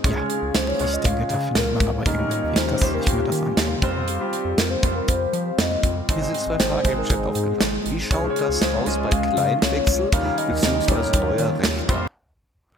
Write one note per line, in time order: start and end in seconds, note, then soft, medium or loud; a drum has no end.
0.00 2.02 G#3 medium
0.00 0.13 G#3 medium
0.04 0.22 C#2 loud
0.04 0.76 C#3 medium
0.04 0.13 C#4 medium
0.04 3.79 C#4 medium
0.04 0.13 F4 medium
0.04 6.06 F4 medium
0.04 0.57 G#4 medium
0.04 0.14 C#5 medium
0.04 kick loud
0.04 closed hi-hat medium
0.16 0.62 G#3 medium
0.16 0.62 C#4 medium
0.16 0.63 F4 medium
0.16 0.63 C#5 medium
0.30 closed hi-hat medium
0.42 0.51 C#2 medium
0.54 0.73 C#2 medium
0.54 0.69 C5 medium
0.54 snare medium
0.54 closed hi-hat medium
0.68 0.95 C#5 loud
0.79 0.98 C#2 medium
0.79 1.53 G#3 medium
0.79 1.53 C#4 medium
0.79 1.53 F4 medium
0.79 1.53 C#5 medium
0.79 closed hi-hat medium
0.93 1.05 D#5 medium
1.04 1.23 C#2 medium
1.04 1.52 F5 loud
1.04 kick medium
1.04 closed hi-hat medium
1.30 1.48 C#3 medium
1.30 closed hi-hat medium
1.55 1.73 C#2 loud
1.55 1.91 A#4 loud
1.55 snare loud
1.55 closed hi-hat medium
1.80 1.99 C#2 medium
1.80 kick medium
1.80 closed hi-hat medium
2.05 2.24 D#2 loud
2.05 3.81 D#3 medium
2.05 2.77 D#3 medium
2.05 2.15 G3 medium
2.05 3.81 A#3 medium
2.05 2.15 C#4 medium
2.05 2.15 D#4 medium
2.05 3.81 G4 medium
2.05 2.15 A#4 medium
2.05 2.58 D#5 loud
2.05 kick loud
2.05 closed hi-hat medium
2.18 2.64 G3 medium
2.18 2.64 C#4 medium
2.18 2.64 D#4 medium
2.18 2.64 A#4 medium
2.31 closed hi-hat medium
2.44 2.53 D#2 medium
2.56 2.74 D#2 medium
2.56 2.94 C5 medium
2.56 snare medium
2.56 closed hi-hat medium
2.81 3.00 D#2 medium
2.81 3.54 G3 medium
2.81 3.55 C#4 medium
2.81 3.55 D#4 medium
2.81 3.55 C5 medium
2.81 kick medium
2.81 closed hi-hat medium
2.94 3.06 A#4 medium
3.07 3.25 D#2 loud
3.07 3.79 G4 medium
3.07 kick medium
3.07 closed hi-hat medium
3.32 3.50 D#3 medium
3.32 closed hi-hat medium
3.57 3.75 D#2 medium
3.57 snare medium
3.57 closed hi-hat medium
3.82 4.19 F2 medium
3.82 4.13 G3 medium
3.82 6.07 G3 medium
3.82 4.13 C4 medium
3.82 8.07 C4 medium
3.82 4.13 F4 medium
3.82 4.13 C5 medium
3.82 kick medium
3.82 closed hi-hat medium
4.08 4.60 G4 medium
4.08 closed hi-hat medium
4.20 4.66 G3 medium
4.20 4.66 C4 medium
4.20 4.66 F4 medium
4.20 4.66 G4 medium
4.33 closed hi-hat medium
4.45 4.54 F2 loud
4.57 4.76 F2 loud
4.57 4.72 A#4 medium
4.57 snare loud
4.57 closed hi-hat medium
4.70 4.97 C5 medium
4.83 5.01 F2 medium
4.83 5.56 G3 medium
4.83 5.56 C4 medium
4.83 5.56 F4 medium
4.83 5.57 C5 medium
4.83 kick medium
4.83 closed hi-hat medium
4.96 5.10 A#4 medium
5.08 5.27 F2 loud
5.08 5.60 C5 loud
5.08 kick medium
5.08 closed hi-hat medium
5.33 5.51 F3 loud
5.33 closed hi-hat medium
5.58 5.77 F2 loud
5.58 5.96 D#5 loud
5.58 snare loud
5.58 closed hi-hat medium
5.83 6.02 F2 medium
5.83 kick medium
5.83 closed hi-hat medium
6.08 6.27 G#1 loud
6.08 6.81 G#2 medium
6.08 10.08 G#3 medium
6.08 6.18 G#3 medium
6.08 6.18 C4 medium
6.08 8.08 D#4 medium
6.08 6.18 D#4 medium
6.08 6.19 C5 medium
6.08 6.61 D#5 loud
6.08 kick loud
6.08 closed hi-hat medium
6.21 6.67 G#3 medium
6.21 6.67 C4 medium
6.21 6.67 D#4 medium
6.21 6.68 C5 medium
6.34 closed hi-hat medium
6.47 6.56 G#1 medium
6.60 6.78 G#1 medium
6.60 6.99 C5 medium
6.60 snare loud
6.60 closed hi-hat medium
6.84 7.03 G#1 medium
6.84 7.58 G#3 medium
6.84 7.58 C4 medium
6.84 7.58 D#4 medium
6.84 7.58 C5 medium
6.84 kick medium
6.84 closed hi-hat medium
6.98 7.12 A#4 medium
7.10 7.28 G#1 loud
7.10 7.86 G#4 medium
7.10 kick medium
7.10 closed hi-hat medium
7.35 7.53 G#2 medium
7.35 closed hi-hat medium
7.61 7.79 G#1 medium
7.61 snare loud
7.61 closed hi-hat medium
7.86 8.04 G#1 medium
7.86 closed hi-hat medium
8.11 8.29 C#2 loud
8.11 8.83 C#3 medium
8.11 8.20 G#3 medium
8.11 11.85 C#4 medium
8.11 8.20 C#4 medium
8.11 10.10 F4 medium
8.11 8.20 F4 medium
8.11 8.63 G#4 medium
8.11 8.20 C#5 medium
8.11 kick loud
8.11 closed hi-hat medium
8.23 8.69 G#3 medium
8.23 8.69 C#4 medium
8.23 8.69 F4 medium
8.23 8.30 C5 medium
8.30 8.72 C#5 medium
8.36 closed hi-hat medium
8.49 8.58 C#2 medium
8.61 8.80 C#2 medium
8.61 8.76 C5 medium
8.61 snare medium
8.61 closed hi-hat medium
8.74 9.01 C#5 medium
8.86 9.05 C#2 medium
8.86 9.59 G#3 medium
8.86 9.60 C#4 medium
8.86 9.60 F4 medium
8.86 9.60 D#5 medium
8.86 closed hi-hat medium
8.99 9.13 D#5 medium
9.11 9.30 C#2 loud
9.11 9.63 F5 loud
9.11 kick medium
9.11 closed hi-hat medium
9.37 9.55 C#3 loud
9.37 closed hi-hat medium
9.62 9.80 C#2 loud
9.62 10.12 C#5 loud
9.62 snare loud
9.62 closed hi-hat medium
9.87 10.05 C#2 medium
9.87 kick medium
9.87 closed hi-hat medium
10.12 10.31 D#2 loud
10.12 11.87 D#3 medium
10.12 10.84 D#3 medium
10.12 10.22 G3 medium
10.12 11.87 A#3 medium
10.12 10.22 C#4 medium
10.12 10.22 D#4 medium
10.12 12.07 F4 medium
10.12 11.87 G4 medium
10.12 10.22 A#4 medium
10.12 10.39 F5 loud
10.12 kick loud
10.12 closed hi-hat medium
10.24 10.70 G3 medium
10.24 10.71 C#4 medium
10.24 10.71 D#4 medium
10.24 10.71 A#4 medium
10.38 10.90 D#5 loud
10.38 closed hi-hat medium
10.51 10.60 D#2 medium
10.63 10.81 D#2 loud
10.63 snare loud
10.63 closed hi-hat medium
10.88 11.07 D#2 medium
10.88 11.61 G3 medium
10.88 11.61 C#4 medium
10.88 11.61 D#4 medium
10.88 10.95 A4 medium
10.88 11.89 C#5 loud
10.88 kick medium
10.88 closed hi-hat medium
10.95 11.65 A#4 medium
11.13 11.32 D#2 loud
11.13 kick medium
11.13 closed hi-hat medium
11.38 11.57 D#3 medium
11.38 closed hi-hat medium
11.63 11.82 D#2 medium
11.63 snare loud
11.63 closed hi-hat medium
11.88 12.07 F2 medium
11.88 12.07 G3 medium
11.88 12.07 C4 medium
11.88 12.07 F4 medium
11.88 12.07 C5 medium
11.88 kick loud
11.88 closed hi-hat medium